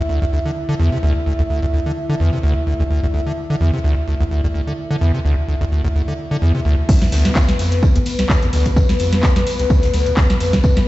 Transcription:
0.00 6.90 E5 medium
0.09 0.20 D2 medium
0.22 0.25 D2 loud
0.33 0.40 D2 medium
0.45 0.51 D3 medium
0.69 0.75 D3 loud
0.79 0.90 E2 loud
0.92 0.98 C3 medium
1.03 1.13 D2 loud
1.26 1.33 D2 medium
1.39 1.43 D2 loud
1.50 1.60 D2 medium
1.62 1.66 D2 loud
1.73 1.80 D2 medium
1.86 1.92 D3 medium
2.09 2.15 D3 loud
2.20 2.31 E2 medium
2.33 2.39 C3 medium
2.43 2.54 D2 loud
2.67 2.74 D2 medium
2.80 2.83 D2 loud
2.90 3.01 D2 medium
3.03 3.07 D2 loud
3.14 3.21 D2 medium
3.27 3.32 D3 medium
3.50 3.56 D3 loud
3.61 3.71 E2 loud
3.74 3.79 C3 medium
3.84 3.95 D2 loud
4.08 4.15 D2 medium
4.20 4.24 D2 loud
4.31 4.42 D2 medium
4.44 4.47 D2 loud
4.54 4.61 D2 medium
4.67 4.73 D3 medium
4.91 4.96 D3 loud
5.01 5.12 E2 loud
5.14 5.20 C3 medium
5.25 5.35 D2 loud
5.48 5.55 D2 medium
5.61 5.65 D2 loud
5.72 5.82 D2 medium
5.84 5.88 D2 loud
5.95 6.02 D2 medium
6.08 6.14 D3 medium
6.31 6.37 D3 loud
6.42 6.52 E2 loud
6.55 6.61 C3 medium
6.65 6.76 D2 loud
6.89 7.03 D2 medium
6.89 10.87 B4 medium
6.89 kick loud
6.89 crash loud
6.89 tambourine medium
7.02 7.07 G2 medium
7.02 snare medium
7.02 closed hi-hat soft
7.12 7.27 D2 loud
7.12 snare medium
7.12 open hi-hat loud
7.12 ride medium
7.12 tambourine medium
7.25 7.31 C3 medium
7.25 snare medium
7.25 closed hi-hat medium
7.35 7.40 D2 loud
7.35 kick loud
7.35 snare loud
7.35 clap loud
7.35 tambourine medium
7.49 snare medium
7.49 closed hi-hat medium
7.59 7.84 F2 medium
7.59 open hi-hat medium
7.59 ride medium
7.59 tambourine medium
7.72 closed hi-hat medium
7.83 7.90 A2 loud
7.83 kick loud
7.83 tambourine medium
7.96 7.99 E2 loud
7.96 closed hi-hat medium
8.06 open hi-hat loud
8.06 ride medium
8.06 tambourine medium
8.19 8.25 C2 medium
8.19 snare medium
8.19 closed hi-hat medium
8.29 8.44 D2 medium
8.29 kick loud
8.29 snare loud
8.29 clap loud
8.29 tambourine medium
8.42 8.48 G2 medium
8.42 closed hi-hat soft
8.53 8.68 D2 loud
8.53 open hi-hat medium
8.53 ride medium
8.53 tambourine medium
8.65 8.72 C3 medium
8.65 kick medium
8.65 closed hi-hat soft
8.65 closed hi-hat medium
8.76 8.81 D2 loud
8.76 kick loud
8.76 tambourine loud
8.89 snare medium
8.89 closed hi-hat soft
8.99 9.25 F2 medium
8.99 open hi-hat loud
8.99 ride medium
8.99 tambourine medium
9.13 snare medium
9.13 closed hi-hat medium
9.23 9.30 A2 loud
9.23 kick loud
9.23 snare loud
9.23 clap loud
9.23 tambourine medium
9.36 9.40 E2 loud
9.36 snare medium
9.36 closed hi-hat medium
9.47 open hi-hat loud
9.47 ride medium
9.47 tambourine medium
9.59 9.65 C2 medium
9.59 snare soft
9.59 closed hi-hat medium
9.70 9.85 D2 medium
9.70 kick loud
9.70 tambourine medium
9.83 9.89 G2 medium
9.83 snare medium
9.83 closed hi-hat medium
9.93 10.08 D2 loud
9.93 snare soft
9.93 open hi-hat loud
9.93 ride medium
9.93 tambourine medium
10.06 10.12 C3 medium
10.06 closed hi-hat medium
10.17 10.21 D2 loud
10.17 kick loud
10.17 snare loud
10.17 clap loud
10.17 tambourine medium
10.30 snare medium
10.30 closed hi-hat soft
10.40 10.65 F2 medium
10.40 open hi-hat loud
10.40 ride medium
10.40 tambourine medium
10.53 kick medium
10.53 snare medium
10.53 closed hi-hat medium
10.64 10.71 A2 loud
10.64 kick loud
10.64 tambourine medium
10.77 10.80 E2 loud
10.77 snare medium
10.77 closed hi-hat soft

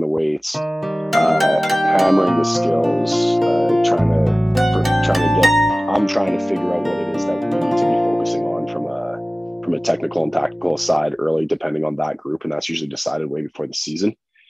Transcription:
0.54 2.23 D#3 soft
0.82 2.23 G3 soft
1.13 2.83 A#3 soft
1.13 1.40 F5 medium
1.40 1.99 D#4 soft
1.40 1.63 G5 medium
1.63 1.69 F5 soft
1.70 2.27 G4 soft
1.70 1.99 G5 medium
1.99 2.24 D#4 soft
1.99 2.52 D5 medium
2.27 3.95 A#2 medium
2.55 3.98 F3 soft
2.84 4.55 D4 soft
3.12 3.68 F4 soft
3.42 3.95 A#4 medium
3.69 3.95 F4 soft
3.97 5.67 A1 medium
3.97 5.66 A2 medium
4.26 5.66 F#3 soft
4.55 5.66 C4 soft
4.55 4.85 F#5 medium
4.84 5.11 D4 medium
4.84 5.14 G5 medium
5.12 5.41 D4 soft
5.12 5.43 A5 medium
5.42 6.55 D4 soft
5.42 5.96 A#5 medium
5.69 7.41 G2 medium
5.98 7.38 G3 soft
6.27 7.61 A#3 soft
6.56 7.13 D4 soft
6.85 7.39 A#4 soft
7.14 7.60 D4 soft
7.42 10.92 A#2 soft
7.51 11.01 F3 soft
7.61 11.11 D4 soft
7.71 11.21 F4 soft
7.81 11.31 A#4 soft

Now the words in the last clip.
the weights, uh, hammering the skills, uh, trying to for, trying to get. I'm trying to figure out what it is that we need to be focusing on from a from a technical and tactical side early, depending on that group, and that's usually decided way before the season.